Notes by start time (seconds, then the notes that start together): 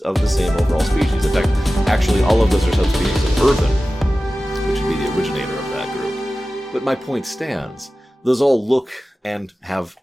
0.16 D3 G3 A3 B3 G4 D5, kick, snare, closed hi-hat, riser, shaker
0.26 G1 D4 G4, closed hi-hat, shaker
0.37 G1 G3 G4, open hi-hat, shaker
0.48 G1 G3 E5, closed hi-hat, shaker
0.58 D4 G4, kick, closed hi-hat, shaker
0.69 G1 G3 G4, closed hi-hat, high conga, shaker
0.79 G1 G3 F#5, snare, open hi-hat, shaker
0.91 G1 D4 G4, closed hi-hat, shaker
1.01 G3 G4, kick, snare, closed hi-hat, shaker
1.12 G1 G3 G5, closed hi-hat, shaker
1.22 G1 D4 G4, open hi-hat, shaker
1.33 G1 G3 G4, snare, closed hi-hat, shaker
1.44 G3 G5, kick, closed hi-hat, shaker
1.55 G1 D4 G4, closed hi-hat, shaker
1.66 G1 G3, snare, open hi-hat, shaker
1.76 G1 G3 G4, closed hi-hat, shaker
1.87 F#3 D4 F#4 D5, kick, snare, closed hi-hat, shaker
1.98 B1 F#3 F#4, closed hi-hat, shaker
2.08 B1 F#3 F#4, snare, open hi-hat, shaker
2.19 B1 D4 F#4, closed hi-hat, shaker
2.30 F#3 B4, kick, snare, closed hi-hat, shaker
2.40 B1 F#3 F#4, closed hi-hat, high conga, shaker
2.51 B1 D4 F#4, snare, open hi-hat, shaker
2.62 B1 F#3 B4, closed hi-hat, shaker
2.73 D3 G3 B3 E4, kick, snare, closed hi-hat, shaker
2.83 E1 D4 E4, snare, closed hi-hat, shaker
2.94 E1 G3 A4, snare, open hi-hat, shaker
3.05 E1 G3, snare, closed hi-hat, shaker
3.15 D4, kick, snare, closed hi-hat, shaker
3.26 E1 G3, snare, closed hi-hat, shaker
3.37 E1 G3, snare, open hi-hat, high conga, shaker
3.47 E1 D4, snare, closed hi-hat, shaker
3.58 D3 G3 A3 B3 G4, kick, impact
4.01 G1 G3 G4, kick